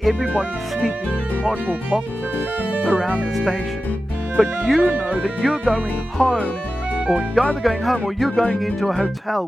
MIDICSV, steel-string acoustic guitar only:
0, 0, Header, 1, 2, 480
1, 0, Start_track
1, 0, Key_signature, -1, "minor"
1, 0, Tempo, 255211
1, 43, Time_signature, 4, 2, 24, 8
1, 17254, End_track
2, 0, Start_track
2, 0, Title_t, "Steel-string acoustic guitar"
2, 0, Program_c, 0, 25
2, 40, Note_on_c, 0, 50, 60
2, 48, Note_on_c, 0, 53, 65
2, 52, Note_on_c, 0, 60, 72
2, 62, Note_on_c, 0, 69, 73
2, 63, Note_on_c, 0, 62, 74
2, 376, Note_off_c, 0, 50, 0
2, 380, Note_off_c, 0, 53, 0
2, 382, Note_off_c, 0, 60, 0
2, 387, Note_off_c, 0, 69, 0
2, 388, Note_off_c, 0, 62, 0
2, 504, Note_on_c, 0, 50, 83
2, 510, Note_on_c, 0, 53, 87
2, 522, Note_on_c, 0, 60, 90
2, 525, Note_on_c, 0, 62, 89
2, 526, Note_on_c, 0, 69, 89
2, 698, Note_off_c, 0, 50, 0
2, 701, Note_off_c, 0, 53, 0
2, 707, Note_off_c, 0, 60, 0
2, 709, Note_off_c, 0, 62, 0
2, 709, Note_off_c, 0, 69, 0
2, 987, Note_on_c, 0, 50, 65
2, 994, Note_on_c, 0, 53, 64
2, 999, Note_on_c, 0, 60, 72
2, 1009, Note_on_c, 0, 62, 77
2, 1011, Note_on_c, 0, 69, 67
2, 1327, Note_off_c, 0, 50, 0
2, 1331, Note_off_c, 0, 53, 0
2, 1334, Note_off_c, 0, 60, 0
2, 1339, Note_off_c, 0, 62, 0
2, 1340, Note_off_c, 0, 69, 0
2, 1470, Note_on_c, 0, 50, 88
2, 1480, Note_on_c, 0, 53, 77
2, 1481, Note_on_c, 0, 60, 79
2, 1493, Note_on_c, 0, 62, 84
2, 1495, Note_on_c, 0, 69, 92
2, 1659, Note_off_c, 0, 50, 0
2, 1664, Note_off_c, 0, 53, 0
2, 1665, Note_off_c, 0, 60, 0
2, 1671, Note_off_c, 0, 62, 0
2, 1671, Note_off_c, 0, 69, 0
2, 1945, Note_on_c, 0, 48, 63
2, 1954, Note_on_c, 0, 53, 71
2, 1957, Note_on_c, 0, 58, 70
2, 1964, Note_on_c, 0, 65, 73
2, 1974, Note_on_c, 0, 67, 76
2, 2285, Note_off_c, 0, 48, 0
2, 2289, Note_off_c, 0, 53, 0
2, 2290, Note_off_c, 0, 58, 0
2, 2294, Note_off_c, 0, 65, 0
2, 2299, Note_off_c, 0, 67, 0
2, 2420, Note_on_c, 0, 48, 80
2, 2432, Note_on_c, 0, 53, 85
2, 2442, Note_on_c, 0, 58, 91
2, 2447, Note_on_c, 0, 67, 92
2, 2449, Note_on_c, 0, 65, 93
2, 2613, Note_off_c, 0, 48, 0
2, 2618, Note_off_c, 0, 53, 0
2, 2624, Note_off_c, 0, 58, 0
2, 2626, Note_off_c, 0, 67, 0
2, 2627, Note_off_c, 0, 65, 0
2, 2905, Note_on_c, 0, 48, 68
2, 2912, Note_on_c, 0, 53, 63
2, 2915, Note_on_c, 0, 58, 65
2, 2926, Note_on_c, 0, 65, 68
2, 2930, Note_on_c, 0, 67, 67
2, 3243, Note_off_c, 0, 48, 0
2, 3247, Note_off_c, 0, 53, 0
2, 3248, Note_off_c, 0, 58, 0
2, 3253, Note_off_c, 0, 65, 0
2, 3255, Note_off_c, 0, 67, 0
2, 3403, Note_on_c, 0, 48, 79
2, 3404, Note_on_c, 0, 53, 79
2, 3411, Note_on_c, 0, 58, 83
2, 3417, Note_on_c, 0, 65, 78
2, 3418, Note_on_c, 0, 67, 84
2, 3582, Note_off_c, 0, 48, 0
2, 3583, Note_off_c, 0, 53, 0
2, 3586, Note_off_c, 0, 58, 0
2, 3590, Note_off_c, 0, 65, 0
2, 3590, Note_off_c, 0, 67, 0
2, 3885, Note_on_c, 0, 50, 71
2, 3890, Note_on_c, 0, 53, 62
2, 3892, Note_on_c, 0, 58, 66
2, 3899, Note_on_c, 0, 62, 67
2, 3914, Note_on_c, 0, 67, 74
2, 4212, Note_off_c, 0, 50, 0
2, 4214, Note_off_c, 0, 53, 0
2, 4215, Note_off_c, 0, 58, 0
2, 4219, Note_off_c, 0, 62, 0
2, 4226, Note_off_c, 0, 67, 0
2, 4372, Note_on_c, 0, 50, 82
2, 4378, Note_on_c, 0, 53, 89
2, 4381, Note_on_c, 0, 58, 90
2, 4385, Note_on_c, 0, 62, 98
2, 4392, Note_on_c, 0, 67, 100
2, 4546, Note_off_c, 0, 50, 0
2, 4549, Note_off_c, 0, 53, 0
2, 4550, Note_off_c, 0, 58, 0
2, 4552, Note_off_c, 0, 62, 0
2, 4556, Note_off_c, 0, 67, 0
2, 4839, Note_on_c, 0, 50, 67
2, 4849, Note_on_c, 0, 53, 62
2, 4850, Note_on_c, 0, 58, 69
2, 4861, Note_on_c, 0, 62, 68
2, 4865, Note_on_c, 0, 67, 72
2, 5168, Note_off_c, 0, 50, 0
2, 5173, Note_off_c, 0, 53, 0
2, 5173, Note_off_c, 0, 58, 0
2, 5179, Note_off_c, 0, 62, 0
2, 5181, Note_off_c, 0, 67, 0
2, 5316, Note_on_c, 0, 50, 83
2, 5320, Note_on_c, 0, 53, 83
2, 5326, Note_on_c, 0, 58, 89
2, 5331, Note_on_c, 0, 62, 81
2, 5336, Note_on_c, 0, 67, 99
2, 5497, Note_off_c, 0, 50, 0
2, 5499, Note_off_c, 0, 53, 0
2, 5502, Note_off_c, 0, 58, 0
2, 5504, Note_off_c, 0, 62, 0
2, 5507, Note_off_c, 0, 67, 0
2, 5780, Note_on_c, 0, 49, 63
2, 5793, Note_on_c, 0, 52, 68
2, 5799, Note_on_c, 0, 57, 73
2, 5805, Note_on_c, 0, 61, 78
2, 5813, Note_on_c, 0, 67, 75
2, 6118, Note_off_c, 0, 49, 0
2, 6124, Note_off_c, 0, 52, 0
2, 6127, Note_off_c, 0, 57, 0
2, 6130, Note_off_c, 0, 61, 0
2, 6134, Note_off_c, 0, 67, 0
2, 6263, Note_on_c, 0, 49, 76
2, 6274, Note_on_c, 0, 52, 92
2, 6278, Note_on_c, 0, 57, 88
2, 6288, Note_on_c, 0, 67, 85
2, 6290, Note_on_c, 0, 61, 93
2, 6450, Note_off_c, 0, 49, 0
2, 6455, Note_off_c, 0, 52, 0
2, 6458, Note_off_c, 0, 57, 0
2, 6462, Note_off_c, 0, 67, 0
2, 6464, Note_off_c, 0, 61, 0
2, 6745, Note_on_c, 0, 49, 68
2, 6751, Note_on_c, 0, 52, 70
2, 6759, Note_on_c, 0, 57, 71
2, 6761, Note_on_c, 0, 67, 67
2, 6766, Note_on_c, 0, 61, 65
2, 7080, Note_off_c, 0, 49, 0
2, 7083, Note_off_c, 0, 52, 0
2, 7087, Note_off_c, 0, 57, 0
2, 7088, Note_off_c, 0, 67, 0
2, 7091, Note_off_c, 0, 61, 0
2, 7206, Note_on_c, 0, 49, 75
2, 7212, Note_on_c, 0, 52, 86
2, 7224, Note_on_c, 0, 57, 88
2, 7229, Note_on_c, 0, 61, 86
2, 7231, Note_on_c, 0, 67, 91
2, 7401, Note_off_c, 0, 49, 0
2, 7404, Note_off_c, 0, 52, 0
2, 7410, Note_off_c, 0, 57, 0
2, 7413, Note_off_c, 0, 61, 0
2, 7414, Note_off_c, 0, 67, 0
2, 7701, Note_on_c, 0, 50, 69
2, 7703, Note_on_c, 0, 53, 59
2, 7705, Note_on_c, 0, 60, 67
2, 7713, Note_on_c, 0, 62, 69
2, 7717, Note_on_c, 0, 69, 81
2, 8038, Note_off_c, 0, 50, 0
2, 8039, Note_off_c, 0, 53, 0
2, 8040, Note_off_c, 0, 60, 0
2, 8044, Note_off_c, 0, 62, 0
2, 8046, Note_off_c, 0, 69, 0
2, 8162, Note_on_c, 0, 50, 88
2, 8168, Note_on_c, 0, 53, 91
2, 8181, Note_on_c, 0, 62, 91
2, 8182, Note_on_c, 0, 60, 86
2, 8188, Note_on_c, 0, 69, 94
2, 8359, Note_off_c, 0, 50, 0
2, 8362, Note_off_c, 0, 53, 0
2, 8369, Note_off_c, 0, 60, 0
2, 8369, Note_off_c, 0, 62, 0
2, 8372, Note_off_c, 0, 69, 0
2, 8648, Note_on_c, 0, 50, 66
2, 8655, Note_on_c, 0, 60, 69
2, 8656, Note_on_c, 0, 53, 70
2, 8668, Note_on_c, 0, 62, 71
2, 8674, Note_on_c, 0, 69, 75
2, 8992, Note_off_c, 0, 50, 0
2, 8995, Note_off_c, 0, 60, 0
2, 8996, Note_off_c, 0, 53, 0
2, 9002, Note_off_c, 0, 62, 0
2, 9005, Note_off_c, 0, 69, 0
2, 9115, Note_on_c, 0, 50, 85
2, 9127, Note_on_c, 0, 60, 81
2, 9128, Note_on_c, 0, 53, 77
2, 9132, Note_on_c, 0, 62, 86
2, 9136, Note_on_c, 0, 69, 88
2, 9316, Note_off_c, 0, 50, 0
2, 9322, Note_off_c, 0, 60, 0
2, 9323, Note_off_c, 0, 53, 0
2, 9324, Note_off_c, 0, 62, 0
2, 9326, Note_off_c, 0, 69, 0
2, 9611, Note_on_c, 0, 50, 71
2, 9621, Note_on_c, 0, 53, 68
2, 9629, Note_on_c, 0, 58, 77
2, 9636, Note_on_c, 0, 62, 68
2, 9640, Note_on_c, 0, 69, 75
2, 9954, Note_off_c, 0, 50, 0
2, 9959, Note_off_c, 0, 53, 0
2, 9963, Note_off_c, 0, 58, 0
2, 9966, Note_off_c, 0, 62, 0
2, 9968, Note_off_c, 0, 69, 0
2, 10102, Note_on_c, 0, 50, 89
2, 10107, Note_on_c, 0, 53, 89
2, 10109, Note_on_c, 0, 58, 90
2, 10116, Note_on_c, 0, 62, 93
2, 10120, Note_on_c, 0, 69, 98
2, 10290, Note_off_c, 0, 50, 0
2, 10292, Note_off_c, 0, 53, 0
2, 10293, Note_off_c, 0, 58, 0
2, 10297, Note_off_c, 0, 62, 0
2, 10299, Note_off_c, 0, 69, 0
2, 10576, Note_on_c, 0, 50, 68
2, 10580, Note_on_c, 0, 53, 71
2, 10589, Note_on_c, 0, 58, 76
2, 10597, Note_on_c, 0, 62, 68
2, 10602, Note_on_c, 0, 69, 79
2, 10917, Note_off_c, 0, 50, 0
2, 10919, Note_off_c, 0, 53, 0
2, 10923, Note_off_c, 0, 58, 0
2, 10927, Note_off_c, 0, 62, 0
2, 10930, Note_off_c, 0, 69, 0
2, 11064, Note_on_c, 0, 50, 81
2, 11064, Note_on_c, 0, 53, 90
2, 11077, Note_on_c, 0, 58, 80
2, 11088, Note_on_c, 0, 62, 85
2, 11090, Note_on_c, 0, 69, 94
2, 11251, Note_off_c, 0, 50, 0
2, 11251, Note_off_c, 0, 53, 0
2, 11258, Note_off_c, 0, 58, 0
2, 11263, Note_off_c, 0, 62, 0
2, 11264, Note_off_c, 0, 69, 0
2, 11540, Note_on_c, 0, 52, 68
2, 11548, Note_on_c, 0, 59, 74
2, 11561, Note_on_c, 0, 62, 74
2, 11568, Note_on_c, 0, 68, 76
2, 11879, Note_off_c, 0, 52, 0
2, 11883, Note_off_c, 0, 59, 0
2, 11890, Note_off_c, 0, 62, 0
2, 11893, Note_off_c, 0, 68, 0
2, 12019, Note_on_c, 0, 52, 89
2, 12031, Note_on_c, 0, 59, 87
2, 12031, Note_on_c, 0, 62, 98
2, 12044, Note_on_c, 0, 68, 101
2, 12209, Note_off_c, 0, 52, 0
2, 12215, Note_off_c, 0, 59, 0
2, 12215, Note_off_c, 0, 62, 0
2, 12222, Note_off_c, 0, 68, 0
2, 12494, Note_on_c, 0, 52, 65
2, 12504, Note_on_c, 0, 59, 64
2, 12514, Note_on_c, 0, 62, 71
2, 12521, Note_on_c, 0, 68, 71
2, 12837, Note_off_c, 0, 52, 0
2, 12842, Note_off_c, 0, 59, 0
2, 12847, Note_off_c, 0, 62, 0
2, 12851, Note_off_c, 0, 68, 0
2, 12981, Note_on_c, 0, 52, 83
2, 12992, Note_on_c, 0, 59, 88
2, 12995, Note_on_c, 0, 62, 87
2, 13000, Note_on_c, 0, 68, 91
2, 13171, Note_off_c, 0, 52, 0
2, 13177, Note_off_c, 0, 59, 0
2, 13178, Note_off_c, 0, 62, 0
2, 13181, Note_off_c, 0, 68, 0
2, 13461, Note_on_c, 0, 49, 68
2, 13473, Note_on_c, 0, 52, 74
2, 13476, Note_on_c, 0, 57, 74
2, 13488, Note_on_c, 0, 61, 68
2, 13488, Note_on_c, 0, 67, 78
2, 13801, Note_off_c, 0, 49, 0
2, 13808, Note_off_c, 0, 52, 0
2, 13809, Note_off_c, 0, 57, 0
2, 13815, Note_off_c, 0, 61, 0
2, 13815, Note_off_c, 0, 67, 0
2, 13949, Note_on_c, 0, 49, 85
2, 13957, Note_on_c, 0, 52, 83
2, 13961, Note_on_c, 0, 57, 87
2, 13975, Note_on_c, 0, 61, 85
2, 13982, Note_on_c, 0, 67, 99
2, 14136, Note_off_c, 0, 49, 0
2, 14140, Note_off_c, 0, 52, 0
2, 14142, Note_off_c, 0, 57, 0
2, 14149, Note_off_c, 0, 61, 0
2, 14153, Note_off_c, 0, 67, 0
2, 14436, Note_on_c, 0, 49, 62
2, 14443, Note_on_c, 0, 52, 62
2, 14451, Note_on_c, 0, 57, 70
2, 14454, Note_on_c, 0, 61, 66
2, 14458, Note_on_c, 0, 67, 80
2, 14771, Note_off_c, 0, 49, 0
2, 14774, Note_off_c, 0, 52, 0
2, 14778, Note_off_c, 0, 57, 0
2, 14779, Note_off_c, 0, 61, 0
2, 14781, Note_off_c, 0, 67, 0
2, 14920, Note_on_c, 0, 49, 81
2, 14929, Note_on_c, 0, 52, 82
2, 14940, Note_on_c, 0, 57, 82
2, 14951, Note_on_c, 0, 61, 92
2, 14953, Note_on_c, 0, 67, 92
2, 15103, Note_off_c, 0, 49, 0
2, 15108, Note_off_c, 0, 52, 0
2, 15113, Note_off_c, 0, 57, 0
2, 15119, Note_off_c, 0, 61, 0
2, 15120, Note_off_c, 0, 67, 0
2, 15403, Note_on_c, 0, 55, 65
2, 15406, Note_on_c, 0, 52, 60
2, 15415, Note_on_c, 0, 64, 67
2, 15416, Note_on_c, 0, 60, 64
2, 15431, Note_on_c, 0, 69, 71
2, 15632, Note_off_c, 0, 69, 0
2, 15653, Note_off_c, 0, 55, 0
2, 15654, Note_off_c, 0, 52, 0
2, 15655, Note_on_c, 0, 69, 58
2, 15659, Note_off_c, 0, 60, 0
2, 15659, Note_off_c, 0, 64, 0
2, 15680, Note_on_c, 0, 64, 53
2, 15698, Note_on_c, 0, 60, 45
2, 15859, Note_off_c, 0, 60, 0
2, 15864, Note_on_c, 0, 52, 83
2, 15865, Note_off_c, 0, 64, 0
2, 15866, Note_off_c, 0, 69, 0
2, 15876, Note_on_c, 0, 55, 74
2, 15882, Note_on_c, 0, 60, 83
2, 15887, Note_on_c, 0, 64, 85
2, 15896, Note_on_c, 0, 69, 84
2, 16057, Note_off_c, 0, 52, 0
2, 16063, Note_off_c, 0, 55, 0
2, 16066, Note_off_c, 0, 60, 0
2, 16069, Note_off_c, 0, 64, 0
2, 16073, Note_off_c, 0, 69, 0
2, 16352, Note_on_c, 0, 52, 59
2, 16352, Note_on_c, 0, 55, 67
2, 16361, Note_on_c, 0, 60, 65
2, 16369, Note_on_c, 0, 64, 74
2, 16372, Note_on_c, 0, 69, 67
2, 16692, Note_off_c, 0, 55, 0
2, 16693, Note_off_c, 0, 52, 0
2, 16697, Note_off_c, 0, 60, 0
2, 16701, Note_off_c, 0, 64, 0
2, 16702, Note_off_c, 0, 69, 0
2, 16834, Note_on_c, 0, 52, 75
2, 16843, Note_on_c, 0, 55, 74
2, 16851, Note_on_c, 0, 60, 83
2, 16856, Note_on_c, 0, 69, 84
2, 16857, Note_on_c, 0, 64, 91
2, 17024, Note_off_c, 0, 52, 0
2, 17029, Note_off_c, 0, 55, 0
2, 17033, Note_off_c, 0, 60, 0
2, 17035, Note_off_c, 0, 69, 0
2, 17036, Note_off_c, 0, 64, 0
2, 17254, End_track
0, 0, End_of_file